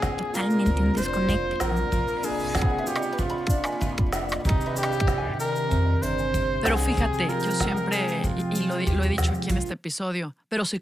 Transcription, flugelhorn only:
0, 0, Header, 1, 2, 480
1, 0, Start_track
1, 0, Tempo, 631579
1, 1461, Time_signature, 4, 2, 24, 8
1, 7391, End_track
2, 0, Start_track
2, 0, Title_t, "Flugelhorn"
2, 0, Program_c, 0, 56
2, 0, Note_on_c, 0, 68, 88
2, 262, Note_on_c, 0, 70, 99
2, 274, Note_off_c, 0, 68, 0
2, 734, Note_off_c, 0, 70, 0
2, 738, Note_on_c, 0, 72, 107
2, 1222, Note_on_c, 0, 70, 113
2, 1233, Note_off_c, 0, 72, 0
2, 1707, Note_on_c, 0, 68, 99
2, 1719, Note_off_c, 0, 70, 0
2, 2185, Note_on_c, 0, 67, 94
2, 2196, Note_off_c, 0, 68, 0
2, 2425, Note_on_c, 0, 65, 77
2, 2436, Note_off_c, 0, 67, 0
2, 3143, Note_off_c, 0, 65, 0
2, 3387, Note_on_c, 0, 63, 95
2, 3607, Note_off_c, 0, 63, 0
2, 3634, Note_on_c, 0, 67, 102
2, 4077, Note_off_c, 0, 67, 0
2, 4106, Note_on_c, 0, 70, 110
2, 4578, Note_on_c, 0, 72, 108
2, 4589, Note_off_c, 0, 70, 0
2, 5061, Note_on_c, 0, 68, 101
2, 5072, Note_off_c, 0, 72, 0
2, 5541, Note_on_c, 0, 70, 106
2, 5552, Note_off_c, 0, 68, 0
2, 6019, Note_on_c, 0, 68, 90
2, 6031, Note_off_c, 0, 70, 0
2, 6260, Note_off_c, 0, 68, 0
2, 6267, Note_on_c, 0, 65, 79
2, 6953, Note_off_c, 0, 65, 0
2, 7391, End_track
0, 0, End_of_file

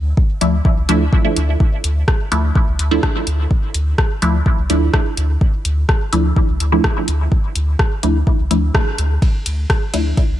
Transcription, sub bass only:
0, 0, Header, 1, 2, 480
1, 0, Start_track
1, 0, Key_signature, -1, "minor"
1, 0, Tempo, 476190
1, 1615, Time_signature, 4, 2, 24, 8
1, 10477, End_track
2, 0, Start_track
2, 0, Title_t, "Sub bass"
2, 0, Program_c, 0, 38
2, 0, Note_on_c, 0, 38, 98
2, 135, Note_off_c, 0, 38, 0
2, 415, Note_on_c, 0, 38, 99
2, 615, Note_off_c, 0, 38, 0
2, 776, Note_on_c, 0, 36, 88
2, 875, Note_off_c, 0, 36, 0
2, 895, Note_on_c, 0, 38, 95
2, 1095, Note_off_c, 0, 38, 0
2, 1375, Note_on_c, 0, 38, 98
2, 1575, Note_off_c, 0, 38, 0
2, 1855, Note_on_c, 0, 38, 95
2, 2055, Note_off_c, 0, 38, 0
2, 2334, Note_on_c, 0, 38, 97
2, 2535, Note_off_c, 0, 38, 0
2, 2695, Note_on_c, 0, 36, 88
2, 2795, Note_off_c, 0, 36, 0
2, 2815, Note_on_c, 0, 38, 93
2, 3015, Note_off_c, 0, 38, 0
2, 3294, Note_on_c, 0, 38, 101
2, 3495, Note_off_c, 0, 38, 0
2, 3774, Note_on_c, 0, 38, 100
2, 3975, Note_off_c, 0, 38, 0
2, 4255, Note_on_c, 0, 38, 99
2, 4455, Note_off_c, 0, 38, 0
2, 4616, Note_on_c, 0, 36, 89
2, 4715, Note_off_c, 0, 36, 0
2, 4734, Note_on_c, 0, 38, 95
2, 4935, Note_off_c, 0, 38, 0
2, 5214, Note_on_c, 0, 38, 101
2, 5415, Note_off_c, 0, 38, 0
2, 5695, Note_on_c, 0, 38, 100
2, 5895, Note_off_c, 0, 38, 0
2, 6175, Note_on_c, 0, 38, 100
2, 6375, Note_off_c, 0, 38, 0
2, 6536, Note_on_c, 0, 36, 90
2, 6635, Note_off_c, 0, 36, 0
2, 6655, Note_on_c, 0, 38, 96
2, 6856, Note_off_c, 0, 38, 0
2, 7135, Note_on_c, 0, 38, 98
2, 7336, Note_off_c, 0, 38, 0
2, 7616, Note_on_c, 0, 38, 95
2, 7816, Note_off_c, 0, 38, 0
2, 8095, Note_on_c, 0, 38, 101
2, 8295, Note_off_c, 0, 38, 0
2, 8455, Note_on_c, 0, 36, 88
2, 8555, Note_off_c, 0, 36, 0
2, 8574, Note_on_c, 0, 38, 87
2, 8775, Note_off_c, 0, 38, 0
2, 9055, Note_on_c, 0, 38, 107
2, 9255, Note_off_c, 0, 38, 0
2, 9535, Note_on_c, 0, 38, 99
2, 9735, Note_off_c, 0, 38, 0
2, 10015, Note_on_c, 0, 38, 95
2, 10215, Note_off_c, 0, 38, 0
2, 10376, Note_on_c, 0, 36, 90
2, 10475, Note_off_c, 0, 36, 0
2, 10477, End_track
0, 0, End_of_file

